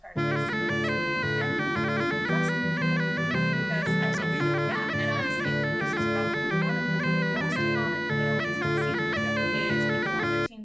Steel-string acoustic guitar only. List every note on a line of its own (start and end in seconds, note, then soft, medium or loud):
0.16 0.43 D2 medium
0.16 0.43 A2 medium
0.16 0.43 D3 medium
0.16 0.43 A3 medium
0.16 0.43 D4 medium
0.16 0.42 F4 medium
0.44 0.50 D3 soft
0.44 0.51 A3 soft
0.44 0.52 D4 soft
0.44 0.52 F4 soft
0.52 0.60 D3 soft
0.52 0.61 A3 medium
0.52 0.60 D4 soft
0.52 0.59 F4 soft
0.60 0.69 D3 soft
0.60 0.69 A3 soft
0.60 0.69 D4 soft
0.60 0.69 F4 soft
0.69 0.97 D2 medium
0.69 0.96 A2 medium
0.69 0.97 D3 medium
0.69 0.97 A3 medium
0.69 0.97 D4 medium
0.69 0.96 F4 medium
0.97 1.04 D3 soft
0.97 1.04 A3 soft
0.97 1.05 D4 soft
0.97 1.05 F4 soft
1.05 1.13 D3 soft
1.05 1.14 A3 soft
1.05 1.14 D4 soft
1.05 1.13 F4 medium
1.14 1.22 D3 soft
1.14 1.22 A3 soft
1.14 1.22 D4 soft
1.14 1.22 F4 soft
1.22 1.49 D2 medium
1.22 1.50 A2 medium
1.22 1.50 D3 medium
1.22 1.50 A3 medium
1.22 1.49 D4 medium
1.22 1.49 F4 medium
1.50 1.57 D3 soft
1.50 1.57 A3 soft
1.50 1.58 D4 soft
1.50 1.58 F4 soft
1.58 1.66 D3 soft
1.58 1.66 A3 medium
1.58 1.66 D4 medium
1.58 1.65 F4 soft
1.67 1.74 D3 soft
1.67 1.74 A3 soft
1.67 1.74 D4 soft
1.67 1.75 F4 soft
1.75 2.02 D2 medium
1.75 2.02 A2 medium
1.75 2.02 D3 medium
1.75 2.02 A3 medium
1.75 2.01 D4 medium
1.75 2.00 F4 medium
2.01 2.10 D3 soft
2.01 2.11 A3 soft
2.01 2.11 D4 soft
2.01 2.10 F4 soft
2.11 2.19 D3 soft
2.11 2.19 A3 soft
2.11 2.19 D4 soft
2.11 2.18 F4 medium
2.19 2.27 D3 soft
2.19 2.28 A3 soft
2.19 2.28 D4 soft
2.19 2.28 F4 soft
2.28 2.55 E3 medium
2.28 2.55 G3 medium
2.28 2.54 B3 medium
2.28 2.53 G4 medium
2.54 2.62 G3 soft
2.54 2.62 B3 soft
2.54 2.63 G4 soft
2.63 2.72 E3 soft
2.63 2.72 G3 soft
2.63 2.71 B3 soft
2.63 2.70 G4 soft
2.71 2.80 G3 soft
2.71 2.80 B3 soft
2.71 2.80 G4 medium
2.81 3.08 E3 medium
2.81 3.08 G3 medium
2.81 3.07 B3 medium
2.81 3.06 G4 medium
3.07 3.16 G3 soft
3.07 3.17 B3 soft
3.07 3.16 G4 soft
3.16 3.25 E3 soft
3.16 3.25 G3 soft
3.16 3.25 B3 soft
3.16 3.24 G4 soft
3.25 3.32 G3 soft
3.25 3.34 B3 soft
3.25 3.33 G4 soft
3.33 3.60 C3 medium
3.33 3.61 E3 medium
3.33 3.61 G3 medium
3.33 3.60 A3 medium
3.33 3.59 G4 medium
3.60 3.68 G3 soft
3.60 3.69 A3 soft
3.60 3.69 G4 soft
3.69 3.78 E3 medium
3.69 3.77 G3 soft
3.69 3.76 A3 medium
3.69 3.75 G4 soft
3.76 3.86 G3 soft
3.76 3.86 A3 soft
3.76 3.86 G4 soft
3.86 4.13 C3 medium
3.86 4.14 E3 medium
3.86 4.14 G3 medium
3.86 4.13 A3 medium
3.86 4.12 G4 medium
4.13 4.21 G3 soft
4.13 4.21 A3 soft
4.13 4.22 G4 soft
4.21 4.30 E3 soft
4.21 4.31 G3 soft
4.21 4.31 A3 soft
4.21 4.29 G4 soft
4.31 4.40 G3 soft
4.31 4.39 A3 soft
4.31 4.39 G4 soft
4.40 4.67 D2 medium
4.40 4.67 A2 medium
4.40 4.67 D3 medium
4.40 4.67 A3 medium
4.40 4.67 D4 medium
4.40 4.66 F4 medium
4.68 4.75 D3 soft
4.68 4.75 A3 soft
4.68 4.76 D4 soft
4.76 4.84 D3 soft
4.76 4.83 A3 soft
4.76 4.83 D4 medium
4.76 4.82 F4 soft
4.84 4.92 D3 soft
4.84 4.92 A3 soft
4.84 4.92 D4 soft
4.84 4.92 F4 soft
4.93 5.20 D2 medium
4.93 5.20 A2 medium
4.93 5.20 D3 medium
4.93 5.20 A3 medium
4.93 5.19 D4 medium
4.93 5.19 F4 medium
5.20 5.27 D3 soft
5.20 5.27 A3 soft
5.20 5.28 D4 soft
5.20 5.28 F4 soft
5.28 5.37 D3 soft
5.28 5.36 A3 soft
5.28 5.36 D4 medium
5.28 5.35 F4 soft
5.37 5.44 D3 soft
5.37 5.45 A3 soft
5.37 5.44 D4 soft
5.37 5.45 F4 soft
5.45 5.72 D2 medium
5.45 5.72 A2 medium
5.45 5.72 D3 medium
5.45 5.72 A3 medium
5.45 5.70 D4 medium
5.45 5.70 F4 medium
5.71 5.79 D3 soft
5.71 5.80 A3 soft
5.71 5.80 D4 soft
5.71 5.80 F4 medium
5.80 5.89 D3 soft
5.80 5.90 A3 medium
5.80 5.90 D4 medium
5.80 5.89 F4 medium
5.90 5.97 D3 soft
5.90 5.98 A3 soft
5.90 5.98 D4 soft
5.90 5.98 F4 soft
5.98 6.25 D2 medium
5.98 6.26 A2 medium
5.98 6.25 D3 medium
5.98 6.25 A3 medium
5.98 6.25 D4 medium
5.98 6.24 F4 medium
6.25 6.33 D3 soft
6.25 6.34 A3 soft
6.25 6.34 D4 soft
6.25 6.34 F4 soft
6.34 6.43 D3 soft
6.34 6.43 A3 soft
6.34 6.42 D4 soft
6.34 6.42 F4 medium
6.43 6.50 D3 soft
6.43 6.51 A3 soft
6.43 6.51 D4 soft
6.43 6.51 F4 soft
6.51 6.78 E3 medium
6.51 6.78 G3 medium
6.51 6.79 B3 medium
6.51 6.78 G4 medium
6.79 6.87 G3 soft
6.79 6.87 B3 soft
6.79 6.87 G4 soft
6.87 6.96 E3 medium
6.87 6.96 G3 medium
6.87 6.96 B3 medium
6.87 6.95 G4 medium
6.96 7.04 G3 soft
6.96 7.04 B3 soft
6.96 7.04 G4 soft
7.05 7.32 E3 medium
7.05 7.32 G3 medium
7.05 7.31 B3 medium
7.05 7.30 G4 medium
7.32 7.39 G3 soft
7.32 7.40 B3 soft
7.32 7.40 G4 soft
7.40 7.48 E3 soft
7.40 7.49 G3 soft
7.40 7.48 B3 soft
7.40 7.47 G4 soft
7.48 7.57 G3 soft
7.48 7.57 B3 soft
7.48 7.57 G4 soft
7.57 7.84 D2 medium
7.57 7.84 A2 medium
7.57 7.84 D3 medium
7.57 7.85 A3 medium
7.57 7.84 D4 medium
7.57 7.83 F4 medium
7.85 7.91 D3 soft
7.85 7.92 A3 soft
7.85 7.92 D4 soft
7.85 7.93 F4 medium
7.92 8.01 D3 soft
7.92 8.01 A3 soft
7.92 8.01 D4 soft
7.92 8.00 F4 medium
8.01 8.09 D3 soft
8.01 8.09 A3 soft
8.01 8.09 D4 soft
8.01 8.10 F4 soft
8.10 8.37 D2 medium
8.10 8.37 A2 medium
8.10 8.37 D3 medium
8.10 8.37 A3 medium
8.10 8.37 D4 medium
8.10 8.36 F4 medium
8.37 8.45 D3 soft
8.37 8.46 A3 soft
8.37 8.46 D4 soft
8.37 8.46 F4 soft
8.46 8.54 D3 soft
8.46 8.54 A3 soft
8.46 8.54 D4 medium
8.46 8.53 F4 soft
8.54 8.63 D3 soft
8.54 8.63 A3 soft
8.54 8.63 D4 soft
8.54 8.63 F4 soft
8.64 8.90 D2 medium
8.64 8.91 A2 medium
8.64 8.91 D3 medium
8.64 8.90 A3 medium
8.64 8.90 D4 medium
8.64 8.89 F4 medium
8.90 8.97 D3 soft
8.90 8.98 A3 soft
8.90 8.98 D4 soft
8.90 8.99 F4 medium
8.98 9.07 D3 soft
8.98 9.07 A3 medium
8.98 9.06 D4 medium
8.98 9.06 F4 medium
9.07 9.14 D3 soft
9.07 9.15 A3 soft
9.07 9.15 D4 soft
9.07 9.16 F4 soft
9.15 9.43 D2 medium
9.15 9.43 A2 medium
9.15 9.43 D3 medium
9.15 9.43 A3 medium
9.15 9.43 D4 medium
9.15 9.42 F4 medium
9.43 9.51 D3 soft
9.43 9.51 A3 soft
9.43 9.52 D4 soft
9.43 9.52 F4 soft
9.52 9.60 D3 soft
9.52 9.60 A3 medium
9.52 9.60 D4 medium
9.52 9.59 F4 soft
9.60 9.68 D3 soft
9.60 9.69 A3 soft
9.60 9.69 D4 soft
9.60 9.69 F4 soft
9.69 9.96 D2 medium
9.69 9.96 A2 medium
9.69 9.96 D3 medium
9.69 9.96 A3 medium
9.69 9.95 D4 medium
9.69 9.94 F4 medium
9.95 10.03 D3 soft
9.95 10.04 A3 soft
9.95 10.04 D4 soft
9.95 10.04 F4 soft
10.04 10.13 D3 soft
10.04 10.12 A3 medium
10.04 10.12 D4 soft
10.04 10.11 F4 medium
10.12 10.21 D3 soft
10.12 10.21 A3 soft
10.12 10.21 D4 soft
10.12 10.21 F4 soft
10.21 10.46 D2 medium
10.21 10.46 A2 medium
10.21 10.46 D3 medium
10.21 10.46 A3 medium
10.21 10.46 D4 medium
10.21 10.46 F4 medium